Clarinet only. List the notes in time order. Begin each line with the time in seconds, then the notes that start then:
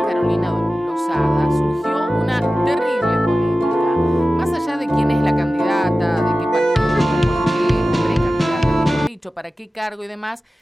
0.03 G#4
0.11 F4
0.44 E4
0.69 F4
0.91 E4
1.38 E4
1.49 F4
1.83 A4
2.08 B4
2.55 F4
2.79 B4
3.02 A4
3.27 F4
3.72 F4
4.19 E4
4.44 F4
4.55 E4
4.67 D4
6.52 B4
6.75 A4
6.99 F4
7.47 F4
7.93 E4
8.17 F4
8.41 E4
8.89 D4